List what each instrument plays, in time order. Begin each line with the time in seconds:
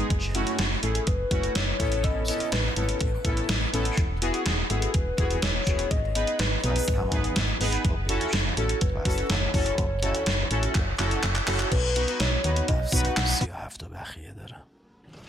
0.10 fm bass F#1, kick, closed hi-hat
0.35 analog polysynth A3 C#4 E4 F#4, closed hi-hat
0.47 closed hi-hat
0.59 fm bass F#1, snare, closed hi-hat
0.83 fm bass A1, analog polysynth A3 C#4 E4 G#4, soft synth lead A4, closed hi-hat
0.95 closed hi-hat
1.07 fm bass F#1, soft synth lead B4, kick, closed hi-hat
1.31 fm bass F#1, analog polysynth A3 C#4 E4 F#4, kick, closed hi-hat
1.43 closed hi-hat
1.55 fm bass F#1, soft synth lead C#5, snare, closed hi-hat
1.80 fm bass A1, analog polysynth B3 C#4 E4 A4, kick, closed hi-hat
1.92 closed hi-hat
2.04 soft synth lead D#5, kick, closed hi-hat
2.28 analog polysynth B3 C#4 E4 A4, soft synth lead D#5, closed hi-hat
2.40 closed hi-hat
2.52 fm bass A1, soft synth lead B4, snare, closed hi-hat
2.76 fm bass G#1, analog polysynth B3 C#4 E4 A4, soft synth lead B4, closed hi-hat
2.89 closed hi-hat
3.00 fm bass A1, kick, closed hi-hat
3.25 fm bass A1, analog polysynth B3 C#4 E4 A4, kick, closed hi-hat
3.37 closed hi-hat
3.49 fm bass A1, snare, closed hi-hat
3.73 fm bass A1, analog polysynth B3 C#4 E4 A4, closed hi-hat
3.85 closed hi-hat
3.97 fm bass E1, kick, closed hi-hat
4.22 analog polysynth B3 E4 F#4 G#4, closed hi-hat
4.34 closed hi-hat
4.46 fm bass E1, snare, closed hi-hat
4.70 fm bass G#1, analog polysynth B3 E4 F#4 G#4, soft synth lead A4, closed hi-hat
4.82 closed hi-hat
4.94 fm bass E1, soft synth lead B4, kick, closed hi-hat
5.18 fm bass E1, analog polysynth B3 E4 F#4 G#4, kick, closed hi-hat
5.30 closed hi-hat
5.42 fm bass E1, soft synth lead C#5, snare, closed hi-hat
5.67 fm bass E1, analog polysynth B3 E4 F#4 G#4, kick, closed hi-hat
5.79 closed hi-hat
5.91 fm bass G#1, soft synth lead D#5, kick, closed hi-hat
6.15 analog polysynth B3 D#4 G#4 B4, soft synth lead D#5, closed hi-hat
6.27 closed hi-hat
6.39 fm bass G#1, soft synth lead B4, snare, closed hi-hat
6.64 fm bass B1, analog polysynth B3 D#4 G#4 B4, soft synth lead B4, closed hi-hat
6.76 closed hi-hat
6.88 fm bass G#1, kick, closed hi-hat
7.12 fm bass G#1, analog polysynth B3 D#4 G#4 B4, kick, closed hi-hat
7.24 closed hi-hat
7.36 fm bass G#1, snare, closed hi-hat
7.60 fm bass G#1, analog polysynth B3 D#4 G#4 B4, open hi-hat
7.72 closed hi-hat
7.85 fm bass F#1, kick, closed hi-hat
8.09 analog polysynth C#4 E4 F#4 A4, closed hi-hat
8.21 closed hi-hat
8.33 fm bass F#1, snare, closed hi-hat
8.57 fm bass A1, analog polysynth C#4 E4 F#4 A4, soft synth lead A4, closed hi-hat
8.69 closed hi-hat
8.81 fm bass F#1, soft synth lead B4, kick, closed hi-hat
9.05 fm bass F#1, analog polysynth C#4 E4 F#4 A4, kick, closed hi-hat
9.18 closed hi-hat
9.30 fm bass F#1, soft synth lead C#5, snare, closed hi-hat
9.54 fm bass F#1, analog polysynth C#4 E4 F#4 A4, soft synth lead C#5, kick, open hi-hat
9.66 closed hi-hat
9.78 fm bass F#1, kick, closed hi-hat
10.02 analog polysynth C#4 E4 F#4 A4, closed hi-hat
10.15 closed hi-hat
10.26 fm bass F#1, snare, closed hi-hat
10.51 fm bass A1, analog polysynth C#4 E4 F#4 A4, closed hi-hat
10.63 closed hi-hat
10.75 fm bass F#1, kick, clap, closed hi-hat
10.99 fm bass F#1, analog polysynth C#4 E4 F#4 A4, clap, closed hi-hat
11.11 closed hi-hat
11.23 fm bass F#1, clap, closed hi-hat
11.35 clap
11.47 fm bass F#1, analog polysynth C#4 E4 F#4 A4, clap, open hi-hat
11.59 clap, closed hi-hat
11.72 fm bass B1, soft synth lead B4, kick, closed hi-hat, crash
11.96 analog polysynth B3 D#4 F#4 B4, closed hi-hat
12.08 analog polysynth B3 D#4 F#4 B4, closed hi-hat
12.20 fm bass B1, soft synth lead C#5, snare, closed hi-hat
12.44 fm bass D#2, analog polysynth B3 D#4 F#4 B4, closed hi-hat
12.56 closed hi-hat
12.68 fm bass B1, soft synth lead D#5, kick, closed hi-hat
12.92 fm bass B1, analog polysynth B3 D#4 F#4 B4, soft synth lead F#5, kick, closed hi-hat
13.05 closed hi-hat
13.17 fm bass B1, snare, clap, closed hi-hat
13.41 fm bass B1, analog polysynth B3 D#4 F#4 B4, soft synth lead F#5, kick, open hi-hat